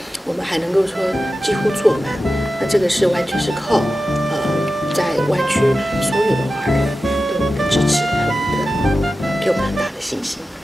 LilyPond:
<<
  \new Staff \with { instrumentName = "Bandoneon" } { \time 3/4 \key c \major \tempo 4 = 164 r2 r8 e''8 | g''8 a''16 g''8. d''8 c''8 b'8 | e''4. r4 e''8 | g''8 a''8 d''2~ |
d''2 b'8 c''8~ | c''8 e''4 a''4 g''8 | e''8 d''8 cis''4 cis''8 d''8~ | d''8 f''4 b''4 a''8 |
g''8 f''8 e''4 c''8 d''8 | }
  \new Staff \with { instrumentName = "Grand piano" } { \clef bass \time 3/4 \key c \major r2. | <c, c g b e'>8 r8 <g,, g, c g b e'>8 r8 <c, c g b e'>8 r32 bes,,32 b,,32 c,32 | <cis, cis g a e'>8 r8 <cis, cis g a e'>8 r8 <cis, cis g a e'>8 r8 | <d, d f a f'>8 r8 <a,, a, d f a f'>8 r8 <d, d f a f'>8 r8 |
<g,, g, e g c' g'>8 r8 <g,, g, e g c' g'>8 r8 <g,, g, d g b g'>8 r8 | <c, c g b e'>8 r8 <g,, g, c g b e'>8 r8 <c, c g b e'>8 r8 | <cis, cis g a e'>8 r8 <cis, cis g a e'>8 r8 <cis, cis g a e'>8 r32 b,,32 c,32 cis,32 | <d, d f a f'>8 r8 <a,, a, d f a f'>8 r8 <d, d f a f'>8 r32 e,32 f,32 fis,32 |
<g,, g, e g c' g'>8 r8 <g,, g, e g c' g'>8 r8 <g,, g, d g b g'>8 r8 | }
  \new Staff \with { instrumentName = "Upright bass" } { \clef bass \time 3/4 \key c \major r2. | c,16. r8 r32 g,,16. r8 r32 c,16. r16 bes,,32 b,,32 c,32 | cis,16. r8 r32 cis,16. r8 r32 cis,16. r8 r32 | d,16. r8 r32 a,,16. r8 r32 d,16. r8 r32 |
r2. | c,16. r8 r32 g,,16. r8 r32 c,16. r8 r32 | cis,16. r8 r32 cis,16. r8 r32 cis,16. r16 b,,32 c,32 cis,32 | d,16. r8 r32 a,,16. r8 r32 d,16. r16 e,,32 f,,32 fis,,32 |
g,,16. r8 r32 g,,16. r8 r32 g,,16. r8 r32 | }
>>